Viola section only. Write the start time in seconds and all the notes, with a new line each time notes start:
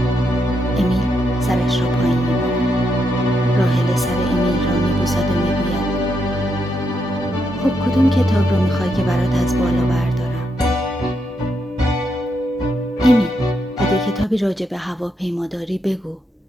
Already playing: B3 D4
0.99 B3 D4
7.35 A3 D4
8.97 B3
10.61 D4
11.00 D4
11.40 D4
11.80 D4
12.61 D4
13.00 D4
13.40 D4
13.80 D4
14.20 D4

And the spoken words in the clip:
امیل سرش را پایین می‌برد. راهله سر امیل را میبوسد و می‌گوید خب کدوم کتاب رو می‌خوای که برات از بالا بردارم؟ امیل اگه کتابی راجع به هواپیما داری بگو